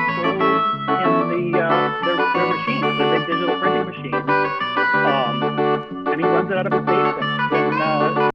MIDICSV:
0, 0, Header, 1, 4, 480
1, 0, Start_track
1, 0, Key_signature, 2, "major"
1, 0, Tempo, 323625
1, 116, Time_signature, 4, 2, 24, 8
1, 12316, End_track
2, 0, Start_track
2, 0, Title_t, "Clean electric guitar"
2, 0, Program_c, 0, 27
2, 125, Note_on_c, 0, 73, 99
2, 351, Note_off_c, 0, 73, 0
2, 357, Note_on_c, 0, 74, 96
2, 431, Note_off_c, 0, 74, 0
2, 601, Note_on_c, 0, 76, 89
2, 1800, Note_off_c, 0, 76, 0
2, 2541, Note_on_c, 0, 69, 81
2, 2977, Note_off_c, 0, 69, 0
2, 3015, Note_on_c, 0, 74, 92
2, 3231, Note_off_c, 0, 74, 0
2, 3255, Note_on_c, 0, 71, 82
2, 3475, Note_off_c, 0, 71, 0
2, 3481, Note_on_c, 0, 73, 86
2, 3704, Note_off_c, 0, 73, 0
2, 3725, Note_on_c, 0, 73, 87
2, 3945, Note_off_c, 0, 73, 0
2, 3965, Note_on_c, 0, 73, 94
2, 4186, Note_off_c, 0, 73, 0
2, 4198, Note_on_c, 0, 74, 94
2, 4665, Note_off_c, 0, 74, 0
2, 4683, Note_on_c, 0, 74, 87
2, 4757, Note_off_c, 0, 74, 0
2, 4925, Note_on_c, 0, 74, 83
2, 5592, Note_off_c, 0, 74, 0
2, 6367, Note_on_c, 0, 71, 86
2, 6587, Note_off_c, 0, 71, 0
2, 6598, Note_on_c, 0, 73, 88
2, 6822, Note_off_c, 0, 73, 0
2, 6830, Note_on_c, 0, 74, 90
2, 7066, Note_off_c, 0, 74, 0
2, 7072, Note_on_c, 0, 71, 87
2, 7518, Note_off_c, 0, 71, 0
2, 7524, Note_on_c, 0, 74, 88
2, 9161, Note_off_c, 0, 74, 0
2, 10211, Note_on_c, 0, 69, 76
2, 10428, Note_off_c, 0, 69, 0
2, 10457, Note_on_c, 0, 73, 78
2, 10531, Note_off_c, 0, 73, 0
2, 10705, Note_on_c, 0, 74, 82
2, 10915, Note_off_c, 0, 74, 0
2, 10960, Note_on_c, 0, 71, 79
2, 11034, Note_off_c, 0, 71, 0
2, 11191, Note_on_c, 0, 73, 84
2, 11265, Note_off_c, 0, 73, 0
2, 11450, Note_on_c, 0, 73, 91
2, 12094, Note_off_c, 0, 73, 0
2, 12166, Note_on_c, 0, 71, 83
2, 12240, Note_off_c, 0, 71, 0
2, 12316, End_track
3, 0, Start_track
3, 0, Title_t, "Transistor combo organ"
3, 0, Program_c, 1, 18
3, 355, Note_on_c, 1, 61, 62
3, 357, Note_on_c, 1, 64, 59
3, 361, Note_on_c, 1, 69, 66
3, 439, Note_off_c, 1, 61, 0
3, 441, Note_off_c, 1, 64, 0
3, 443, Note_off_c, 1, 69, 0
3, 588, Note_on_c, 1, 61, 73
3, 594, Note_on_c, 1, 64, 70
3, 602, Note_on_c, 1, 69, 76
3, 844, Note_off_c, 1, 61, 0
3, 847, Note_off_c, 1, 64, 0
3, 851, Note_off_c, 1, 69, 0
3, 1298, Note_on_c, 1, 61, 71
3, 1307, Note_on_c, 1, 78, 62
3, 1309, Note_on_c, 1, 64, 67
3, 1314, Note_on_c, 1, 69, 77
3, 1392, Note_off_c, 1, 61, 0
3, 1397, Note_off_c, 1, 64, 0
3, 1399, Note_off_c, 1, 69, 0
3, 1535, Note_off_c, 1, 78, 0
3, 1541, Note_on_c, 1, 61, 70
3, 1551, Note_on_c, 1, 64, 70
3, 1551, Note_on_c, 1, 76, 67
3, 1557, Note_on_c, 1, 69, 84
3, 1777, Note_off_c, 1, 76, 0
3, 1787, Note_on_c, 1, 74, 65
3, 1801, Note_off_c, 1, 61, 0
3, 1806, Note_off_c, 1, 64, 0
3, 1809, Note_off_c, 1, 69, 0
3, 2016, Note_off_c, 1, 74, 0
3, 2270, Note_on_c, 1, 62, 73
3, 2274, Note_on_c, 1, 66, 70
3, 2282, Note_on_c, 1, 69, 83
3, 2358, Note_off_c, 1, 62, 0
3, 2360, Note_off_c, 1, 66, 0
3, 2364, Note_off_c, 1, 69, 0
3, 2509, Note_on_c, 1, 62, 76
3, 2518, Note_on_c, 1, 71, 77
3, 2519, Note_on_c, 1, 66, 66
3, 2766, Note_off_c, 1, 62, 0
3, 2770, Note_off_c, 1, 71, 0
3, 2771, Note_off_c, 1, 66, 0
3, 3228, Note_on_c, 1, 62, 58
3, 3230, Note_on_c, 1, 66, 57
3, 3238, Note_on_c, 1, 69, 68
3, 3318, Note_off_c, 1, 62, 0
3, 3318, Note_off_c, 1, 66, 0
3, 3323, Note_off_c, 1, 69, 0
3, 3471, Note_on_c, 1, 62, 64
3, 3476, Note_on_c, 1, 66, 58
3, 3484, Note_on_c, 1, 71, 69
3, 3727, Note_off_c, 1, 62, 0
3, 3730, Note_off_c, 1, 66, 0
3, 3734, Note_off_c, 1, 71, 0
3, 4190, Note_on_c, 1, 62, 66
3, 4194, Note_on_c, 1, 66, 57
3, 4204, Note_on_c, 1, 69, 71
3, 4279, Note_off_c, 1, 62, 0
3, 4281, Note_off_c, 1, 66, 0
3, 4286, Note_off_c, 1, 69, 0
3, 4436, Note_on_c, 1, 62, 74
3, 4443, Note_on_c, 1, 66, 66
3, 4446, Note_on_c, 1, 69, 83
3, 4690, Note_off_c, 1, 62, 0
3, 4694, Note_off_c, 1, 66, 0
3, 4695, Note_off_c, 1, 69, 0
3, 5148, Note_on_c, 1, 62, 61
3, 5158, Note_on_c, 1, 66, 53
3, 5163, Note_on_c, 1, 69, 70
3, 5238, Note_off_c, 1, 62, 0
3, 5243, Note_off_c, 1, 66, 0
3, 5245, Note_off_c, 1, 69, 0
3, 5395, Note_on_c, 1, 62, 61
3, 5408, Note_on_c, 1, 69, 74
3, 5410, Note_on_c, 1, 66, 61
3, 5649, Note_off_c, 1, 62, 0
3, 5656, Note_off_c, 1, 69, 0
3, 5657, Note_off_c, 1, 66, 0
3, 6117, Note_on_c, 1, 62, 72
3, 6120, Note_on_c, 1, 67, 69
3, 6124, Note_on_c, 1, 71, 80
3, 6202, Note_off_c, 1, 62, 0
3, 6204, Note_off_c, 1, 67, 0
3, 6206, Note_off_c, 1, 71, 0
3, 6340, Note_on_c, 1, 62, 74
3, 6352, Note_on_c, 1, 67, 63
3, 6355, Note_on_c, 1, 71, 83
3, 6602, Note_off_c, 1, 62, 0
3, 6608, Note_off_c, 1, 67, 0
3, 6609, Note_off_c, 1, 71, 0
3, 7062, Note_on_c, 1, 62, 64
3, 7073, Note_on_c, 1, 71, 72
3, 7074, Note_on_c, 1, 67, 57
3, 7155, Note_off_c, 1, 62, 0
3, 7160, Note_off_c, 1, 71, 0
3, 7161, Note_off_c, 1, 67, 0
3, 7320, Note_on_c, 1, 62, 65
3, 7323, Note_on_c, 1, 67, 63
3, 7330, Note_on_c, 1, 71, 72
3, 7571, Note_off_c, 1, 62, 0
3, 7573, Note_off_c, 1, 67, 0
3, 7576, Note_off_c, 1, 71, 0
3, 8027, Note_on_c, 1, 62, 64
3, 8032, Note_on_c, 1, 66, 55
3, 8038, Note_on_c, 1, 69, 71
3, 8117, Note_off_c, 1, 62, 0
3, 8119, Note_off_c, 1, 66, 0
3, 8123, Note_off_c, 1, 69, 0
3, 8267, Note_on_c, 1, 66, 83
3, 8269, Note_on_c, 1, 62, 85
3, 8277, Note_on_c, 1, 69, 91
3, 8525, Note_off_c, 1, 66, 0
3, 8526, Note_off_c, 1, 62, 0
3, 8530, Note_off_c, 1, 69, 0
3, 8985, Note_on_c, 1, 62, 75
3, 8995, Note_on_c, 1, 66, 71
3, 8999, Note_on_c, 1, 69, 75
3, 9076, Note_off_c, 1, 62, 0
3, 9080, Note_off_c, 1, 66, 0
3, 9083, Note_off_c, 1, 69, 0
3, 9228, Note_on_c, 1, 62, 82
3, 9238, Note_on_c, 1, 66, 68
3, 9242, Note_on_c, 1, 69, 88
3, 9485, Note_off_c, 1, 62, 0
3, 9490, Note_off_c, 1, 66, 0
3, 9492, Note_off_c, 1, 69, 0
3, 9956, Note_on_c, 1, 62, 80
3, 9960, Note_on_c, 1, 66, 68
3, 9963, Note_on_c, 1, 69, 85
3, 10041, Note_off_c, 1, 62, 0
3, 10043, Note_off_c, 1, 66, 0
3, 10044, Note_off_c, 1, 69, 0
3, 10190, Note_on_c, 1, 62, 74
3, 10194, Note_on_c, 1, 66, 67
3, 10197, Note_on_c, 1, 69, 83
3, 10529, Note_off_c, 1, 62, 0
3, 10531, Note_off_c, 1, 66, 0
3, 10532, Note_off_c, 1, 69, 0
3, 11146, Note_on_c, 1, 62, 64
3, 11151, Note_on_c, 1, 66, 58
3, 11153, Note_on_c, 1, 69, 76
3, 11403, Note_off_c, 1, 62, 0
3, 11405, Note_off_c, 1, 66, 0
3, 11407, Note_off_c, 1, 69, 0
3, 11864, Note_on_c, 1, 62, 62
3, 11873, Note_on_c, 1, 66, 59
3, 11875, Note_on_c, 1, 69, 69
3, 11954, Note_off_c, 1, 62, 0
3, 11958, Note_off_c, 1, 66, 0
3, 11959, Note_off_c, 1, 69, 0
3, 12100, Note_on_c, 1, 62, 78
3, 12103, Note_on_c, 1, 66, 67
3, 12107, Note_on_c, 1, 69, 86
3, 12316, Note_off_c, 1, 62, 0
3, 12316, Note_off_c, 1, 66, 0
3, 12316, Note_off_c, 1, 69, 0
3, 12316, End_track
4, 0, Start_track
4, 0, Title_t, "Fingered electric bass"
4, 0, Program_c, 2, 33
4, 104, Note_on_c, 2, 33, 101
4, 877, Note_off_c, 2, 33, 0
4, 1076, Note_on_c, 2, 37, 85
4, 1461, Note_off_c, 2, 37, 0
4, 1558, Note_on_c, 2, 40, 91
4, 1942, Note_off_c, 2, 40, 0
4, 2037, Note_on_c, 2, 38, 93
4, 2806, Note_off_c, 2, 38, 0
4, 2993, Note_on_c, 2, 42, 83
4, 3379, Note_off_c, 2, 42, 0
4, 3476, Note_on_c, 2, 33, 87
4, 3862, Note_off_c, 2, 33, 0
4, 3960, Note_on_c, 2, 38, 95
4, 4728, Note_off_c, 2, 38, 0
4, 4917, Note_on_c, 2, 42, 91
4, 5302, Note_off_c, 2, 42, 0
4, 5398, Note_on_c, 2, 33, 88
4, 5783, Note_off_c, 2, 33, 0
4, 5883, Note_on_c, 2, 31, 99
4, 6650, Note_off_c, 2, 31, 0
4, 6834, Note_on_c, 2, 35, 81
4, 7220, Note_off_c, 2, 35, 0
4, 7318, Note_on_c, 2, 38, 95
4, 7703, Note_off_c, 2, 38, 0
4, 7794, Note_on_c, 2, 38, 105
4, 8564, Note_off_c, 2, 38, 0
4, 8761, Note_on_c, 2, 42, 79
4, 9144, Note_off_c, 2, 42, 0
4, 9242, Note_on_c, 2, 33, 92
4, 9624, Note_off_c, 2, 33, 0
4, 9720, Note_on_c, 2, 38, 93
4, 10486, Note_off_c, 2, 38, 0
4, 10683, Note_on_c, 2, 38, 87
4, 11064, Note_off_c, 2, 38, 0
4, 11153, Note_on_c, 2, 38, 86
4, 11538, Note_off_c, 2, 38, 0
4, 11636, Note_on_c, 2, 38, 97
4, 12316, Note_off_c, 2, 38, 0
4, 12316, End_track
0, 0, End_of_file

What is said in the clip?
sold him the uh, their their machines, their big digital printing machines, um, and he runs it out of his basement in uh,